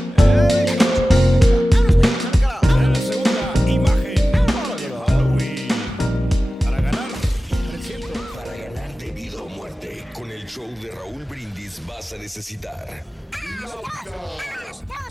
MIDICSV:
0, 0, Header, 1, 6, 480
1, 0, Start_track
1, 0, Tempo, 612245
1, 143, Time_signature, 4, 2, 24, 8
1, 11189, End_track
2, 0, Start_track
2, 0, Title_t, "Vibraphone"
2, 0, Program_c, 0, 11
2, 139, Note_on_c, 0, 74, 109
2, 493, Note_off_c, 0, 74, 0
2, 513, Note_on_c, 0, 72, 85
2, 1070, Note_off_c, 0, 72, 0
2, 1090, Note_on_c, 0, 70, 92
2, 1312, Note_off_c, 0, 70, 0
2, 1350, Note_on_c, 0, 70, 79
2, 1563, Note_off_c, 0, 70, 0
2, 2299, Note_on_c, 0, 72, 75
2, 3230, Note_off_c, 0, 72, 0
2, 3268, Note_on_c, 0, 74, 73
2, 3482, Note_off_c, 0, 74, 0
2, 6151, Note_on_c, 0, 70, 79
2, 7076, Note_off_c, 0, 70, 0
2, 7104, Note_on_c, 0, 72, 74
2, 7320, Note_off_c, 0, 72, 0
2, 7821, Note_on_c, 0, 74, 108
2, 8174, Note_off_c, 0, 74, 0
2, 8195, Note_on_c, 0, 72, 82
2, 8751, Note_off_c, 0, 72, 0
2, 8770, Note_on_c, 0, 70, 94
2, 8992, Note_off_c, 0, 70, 0
2, 9030, Note_on_c, 0, 70, 83
2, 9243, Note_off_c, 0, 70, 0
2, 11189, End_track
3, 0, Start_track
3, 0, Title_t, "Tine electric piano"
3, 0, Program_c, 1, 4
3, 140, Note_on_c, 1, 53, 101
3, 143, Note_on_c, 1, 58, 88
3, 147, Note_on_c, 1, 60, 90
3, 150, Note_on_c, 1, 69, 98
3, 703, Note_off_c, 1, 53, 0
3, 704, Note_off_c, 1, 58, 0
3, 706, Note_off_c, 1, 60, 0
3, 707, Note_off_c, 1, 69, 0
3, 863, Note_on_c, 1, 53, 92
3, 867, Note_on_c, 1, 58, 90
3, 870, Note_on_c, 1, 60, 88
3, 872, Note_on_c, 1, 70, 96
3, 1861, Note_off_c, 1, 53, 0
3, 1863, Note_off_c, 1, 58, 0
3, 1864, Note_off_c, 1, 60, 0
3, 1866, Note_off_c, 1, 70, 0
3, 2054, Note_on_c, 1, 55, 90
3, 2058, Note_on_c, 1, 60, 85
3, 2061, Note_on_c, 1, 63, 80
3, 2064, Note_on_c, 1, 70, 111
3, 2620, Note_off_c, 1, 55, 0
3, 2621, Note_off_c, 1, 60, 0
3, 2623, Note_off_c, 1, 63, 0
3, 2624, Note_off_c, 1, 70, 0
3, 2774, Note_on_c, 1, 55, 93
3, 2775, Note_on_c, 1, 60, 87
3, 2778, Note_on_c, 1, 63, 89
3, 2782, Note_on_c, 1, 70, 96
3, 3894, Note_off_c, 1, 55, 0
3, 3895, Note_off_c, 1, 60, 0
3, 3896, Note_off_c, 1, 63, 0
3, 3898, Note_off_c, 1, 70, 0
3, 3982, Note_on_c, 1, 55, 94
3, 3985, Note_on_c, 1, 60, 87
3, 3988, Note_on_c, 1, 63, 89
3, 3992, Note_on_c, 1, 70, 106
3, 4543, Note_off_c, 1, 55, 0
3, 4545, Note_off_c, 1, 60, 0
3, 4547, Note_off_c, 1, 63, 0
3, 4548, Note_off_c, 1, 70, 0
3, 4692, Note_on_c, 1, 55, 94
3, 4695, Note_on_c, 1, 60, 84
3, 4697, Note_on_c, 1, 63, 94
3, 4702, Note_on_c, 1, 70, 105
3, 5695, Note_off_c, 1, 55, 0
3, 5697, Note_off_c, 1, 60, 0
3, 5698, Note_off_c, 1, 63, 0
3, 5700, Note_off_c, 1, 70, 0
3, 5886, Note_on_c, 1, 53, 91
3, 5890, Note_on_c, 1, 58, 87
3, 5894, Note_on_c, 1, 60, 90
3, 5896, Note_on_c, 1, 70, 100
3, 6455, Note_off_c, 1, 53, 0
3, 6457, Note_off_c, 1, 58, 0
3, 6459, Note_off_c, 1, 60, 0
3, 6460, Note_off_c, 1, 70, 0
3, 6621, Note_on_c, 1, 53, 95
3, 6624, Note_on_c, 1, 58, 89
3, 6629, Note_on_c, 1, 60, 87
3, 6630, Note_on_c, 1, 70, 113
3, 7738, Note_off_c, 1, 53, 0
3, 7739, Note_off_c, 1, 58, 0
3, 7742, Note_off_c, 1, 60, 0
3, 7742, Note_off_c, 1, 70, 0
3, 7825, Note_on_c, 1, 53, 100
3, 7828, Note_on_c, 1, 58, 84
3, 7832, Note_on_c, 1, 60, 91
3, 7834, Note_on_c, 1, 69, 100
3, 8385, Note_off_c, 1, 53, 0
3, 8386, Note_off_c, 1, 58, 0
3, 8388, Note_off_c, 1, 60, 0
3, 8390, Note_off_c, 1, 69, 0
3, 8545, Note_on_c, 1, 53, 97
3, 8548, Note_on_c, 1, 58, 92
3, 8551, Note_on_c, 1, 60, 89
3, 8556, Note_on_c, 1, 70, 98
3, 9542, Note_off_c, 1, 53, 0
3, 9544, Note_off_c, 1, 58, 0
3, 9545, Note_off_c, 1, 60, 0
3, 9547, Note_off_c, 1, 70, 0
3, 11189, End_track
4, 0, Start_track
4, 0, Title_t, "Upright bass"
4, 0, Program_c, 2, 32
4, 143, Note_on_c, 2, 31, 106
4, 352, Note_off_c, 2, 31, 0
4, 865, Note_on_c, 2, 29, 97
4, 1073, Note_off_c, 2, 29, 0
4, 1482, Note_on_c, 2, 29, 89
4, 1572, Note_off_c, 2, 29, 0
4, 2064, Note_on_c, 2, 36, 110
4, 2273, Note_off_c, 2, 36, 0
4, 2784, Note_on_c, 2, 34, 96
4, 2993, Note_off_c, 2, 34, 0
4, 3402, Note_on_c, 2, 34, 90
4, 3492, Note_off_c, 2, 34, 0
4, 3983, Note_on_c, 2, 36, 113
4, 4192, Note_off_c, 2, 36, 0
4, 4704, Note_on_c, 2, 34, 94
4, 4913, Note_off_c, 2, 34, 0
4, 5321, Note_on_c, 2, 34, 96
4, 5412, Note_off_c, 2, 34, 0
4, 11189, End_track
5, 0, Start_track
5, 0, Title_t, "Muted upright bass strokes"
5, 759, Note_on_c, 9, 29, 53
5, 837, Note_off_c, 9, 29, 0
5, 2679, Note_on_c, 9, 29, 50
5, 2758, Note_off_c, 9, 29, 0
5, 4599, Note_on_c, 9, 29, 51
5, 4677, Note_off_c, 9, 29, 0
5, 11189, End_track
6, 0, Start_track
6, 0, Title_t, "Drums"
6, 143, Note_on_c, 9, 36, 119
6, 147, Note_on_c, 9, 42, 88
6, 221, Note_off_c, 9, 36, 0
6, 226, Note_off_c, 9, 42, 0
6, 389, Note_on_c, 9, 42, 73
6, 467, Note_off_c, 9, 42, 0
6, 527, Note_on_c, 9, 42, 57
6, 605, Note_off_c, 9, 42, 0
6, 628, Note_on_c, 9, 42, 103
6, 631, Note_on_c, 9, 38, 109
6, 638, Note_on_c, 9, 40, 88
6, 706, Note_off_c, 9, 42, 0
6, 709, Note_off_c, 9, 38, 0
6, 717, Note_off_c, 9, 40, 0
6, 868, Note_on_c, 9, 46, 60
6, 946, Note_off_c, 9, 46, 0
6, 1108, Note_on_c, 9, 38, 40
6, 1112, Note_on_c, 9, 42, 97
6, 1113, Note_on_c, 9, 36, 104
6, 1187, Note_off_c, 9, 38, 0
6, 1191, Note_off_c, 9, 36, 0
6, 1191, Note_off_c, 9, 42, 0
6, 1345, Note_on_c, 9, 42, 80
6, 1346, Note_on_c, 9, 36, 94
6, 1424, Note_off_c, 9, 36, 0
6, 1424, Note_off_c, 9, 42, 0
6, 1481, Note_on_c, 9, 36, 100
6, 1560, Note_off_c, 9, 36, 0
6, 1593, Note_on_c, 9, 38, 122
6, 1595, Note_on_c, 9, 42, 92
6, 1601, Note_on_c, 9, 40, 99
6, 1672, Note_off_c, 9, 38, 0
6, 1673, Note_off_c, 9, 42, 0
6, 1679, Note_off_c, 9, 40, 0
6, 1724, Note_on_c, 9, 42, 55
6, 1803, Note_off_c, 9, 42, 0
6, 1829, Note_on_c, 9, 42, 77
6, 1835, Note_on_c, 9, 36, 92
6, 1907, Note_off_c, 9, 42, 0
6, 1913, Note_off_c, 9, 36, 0
6, 2063, Note_on_c, 9, 36, 116
6, 2068, Note_on_c, 9, 42, 88
6, 2142, Note_off_c, 9, 36, 0
6, 2147, Note_off_c, 9, 42, 0
6, 2312, Note_on_c, 9, 42, 76
6, 2390, Note_off_c, 9, 42, 0
6, 2447, Note_on_c, 9, 42, 58
6, 2526, Note_off_c, 9, 42, 0
6, 2549, Note_on_c, 9, 42, 100
6, 2552, Note_on_c, 9, 38, 104
6, 2559, Note_on_c, 9, 40, 84
6, 2627, Note_off_c, 9, 42, 0
6, 2630, Note_off_c, 9, 38, 0
6, 2638, Note_off_c, 9, 40, 0
6, 2788, Note_on_c, 9, 42, 82
6, 2867, Note_off_c, 9, 42, 0
6, 3032, Note_on_c, 9, 36, 109
6, 3032, Note_on_c, 9, 42, 97
6, 3110, Note_off_c, 9, 42, 0
6, 3111, Note_off_c, 9, 36, 0
6, 3265, Note_on_c, 9, 36, 92
6, 3265, Note_on_c, 9, 42, 83
6, 3343, Note_off_c, 9, 42, 0
6, 3344, Note_off_c, 9, 36, 0
6, 3401, Note_on_c, 9, 36, 100
6, 3480, Note_off_c, 9, 36, 0
6, 3514, Note_on_c, 9, 38, 119
6, 3515, Note_on_c, 9, 42, 94
6, 3522, Note_on_c, 9, 40, 97
6, 3592, Note_off_c, 9, 38, 0
6, 3594, Note_off_c, 9, 42, 0
6, 3600, Note_off_c, 9, 40, 0
6, 3645, Note_on_c, 9, 42, 55
6, 3723, Note_off_c, 9, 42, 0
6, 3748, Note_on_c, 9, 42, 79
6, 3826, Note_off_c, 9, 42, 0
6, 3983, Note_on_c, 9, 36, 122
6, 3988, Note_on_c, 9, 42, 89
6, 4061, Note_off_c, 9, 36, 0
6, 4067, Note_off_c, 9, 42, 0
6, 4230, Note_on_c, 9, 42, 73
6, 4308, Note_off_c, 9, 42, 0
6, 4366, Note_on_c, 9, 42, 57
6, 4444, Note_off_c, 9, 42, 0
6, 4465, Note_on_c, 9, 42, 103
6, 4468, Note_on_c, 9, 38, 109
6, 4475, Note_on_c, 9, 40, 83
6, 4543, Note_off_c, 9, 42, 0
6, 4546, Note_off_c, 9, 38, 0
6, 4554, Note_off_c, 9, 40, 0
6, 4705, Note_on_c, 9, 42, 83
6, 4783, Note_off_c, 9, 42, 0
6, 4949, Note_on_c, 9, 42, 100
6, 4951, Note_on_c, 9, 36, 107
6, 5028, Note_off_c, 9, 42, 0
6, 5029, Note_off_c, 9, 36, 0
6, 5184, Note_on_c, 9, 36, 92
6, 5184, Note_on_c, 9, 42, 83
6, 5262, Note_off_c, 9, 42, 0
6, 5263, Note_off_c, 9, 36, 0
6, 5320, Note_on_c, 9, 36, 96
6, 5398, Note_off_c, 9, 36, 0
6, 5430, Note_on_c, 9, 38, 119
6, 5432, Note_on_c, 9, 42, 93
6, 5438, Note_on_c, 9, 40, 100
6, 5508, Note_off_c, 9, 38, 0
6, 5510, Note_off_c, 9, 42, 0
6, 5516, Note_off_c, 9, 40, 0
6, 5561, Note_on_c, 9, 42, 57
6, 5640, Note_off_c, 9, 42, 0
6, 5666, Note_on_c, 9, 42, 81
6, 5674, Note_on_c, 9, 36, 93
6, 5745, Note_off_c, 9, 42, 0
6, 5752, Note_off_c, 9, 36, 0
6, 5902, Note_on_c, 9, 36, 119
6, 5906, Note_on_c, 9, 42, 87
6, 5980, Note_off_c, 9, 36, 0
6, 5984, Note_off_c, 9, 42, 0
6, 6149, Note_on_c, 9, 42, 75
6, 6227, Note_off_c, 9, 42, 0
6, 6285, Note_on_c, 9, 42, 59
6, 6364, Note_off_c, 9, 42, 0
6, 6386, Note_on_c, 9, 42, 101
6, 6389, Note_on_c, 9, 38, 108
6, 6397, Note_on_c, 9, 40, 85
6, 6465, Note_off_c, 9, 42, 0
6, 6467, Note_off_c, 9, 38, 0
6, 6475, Note_off_c, 9, 40, 0
6, 6628, Note_on_c, 9, 42, 82
6, 6706, Note_off_c, 9, 42, 0
6, 6871, Note_on_c, 9, 42, 97
6, 6872, Note_on_c, 9, 36, 105
6, 6949, Note_off_c, 9, 42, 0
6, 6950, Note_off_c, 9, 36, 0
6, 7104, Note_on_c, 9, 42, 85
6, 7105, Note_on_c, 9, 36, 95
6, 7182, Note_off_c, 9, 42, 0
6, 7183, Note_off_c, 9, 36, 0
6, 7240, Note_on_c, 9, 36, 96
6, 7319, Note_off_c, 9, 36, 0
6, 7350, Note_on_c, 9, 38, 125
6, 7352, Note_on_c, 9, 42, 93
6, 7358, Note_on_c, 9, 40, 99
6, 7428, Note_off_c, 9, 38, 0
6, 7430, Note_off_c, 9, 42, 0
6, 7436, Note_off_c, 9, 40, 0
6, 7482, Note_on_c, 9, 42, 55
6, 7560, Note_off_c, 9, 42, 0
6, 7586, Note_on_c, 9, 42, 80
6, 7664, Note_off_c, 9, 42, 0
6, 7826, Note_on_c, 9, 42, 92
6, 7904, Note_off_c, 9, 42, 0
6, 8068, Note_on_c, 9, 42, 74
6, 8146, Note_off_c, 9, 42, 0
6, 8205, Note_on_c, 9, 42, 58
6, 8284, Note_off_c, 9, 42, 0
6, 8307, Note_on_c, 9, 42, 103
6, 8310, Note_on_c, 9, 38, 104
6, 8318, Note_on_c, 9, 40, 86
6, 8385, Note_off_c, 9, 42, 0
6, 8388, Note_off_c, 9, 38, 0
6, 8396, Note_off_c, 9, 40, 0
6, 8548, Note_on_c, 9, 46, 58
6, 8627, Note_off_c, 9, 46, 0
6, 8788, Note_on_c, 9, 38, 41
6, 8792, Note_on_c, 9, 42, 100
6, 8867, Note_off_c, 9, 38, 0
6, 8870, Note_off_c, 9, 42, 0
6, 9025, Note_on_c, 9, 42, 83
6, 9104, Note_off_c, 9, 42, 0
6, 9271, Note_on_c, 9, 38, 126
6, 9273, Note_on_c, 9, 42, 93
6, 9279, Note_on_c, 9, 40, 97
6, 9350, Note_off_c, 9, 38, 0
6, 9351, Note_off_c, 9, 42, 0
6, 9357, Note_off_c, 9, 40, 0
6, 9403, Note_on_c, 9, 42, 55
6, 9481, Note_off_c, 9, 42, 0
6, 9506, Note_on_c, 9, 42, 79
6, 9585, Note_off_c, 9, 42, 0
6, 11189, End_track
0, 0, End_of_file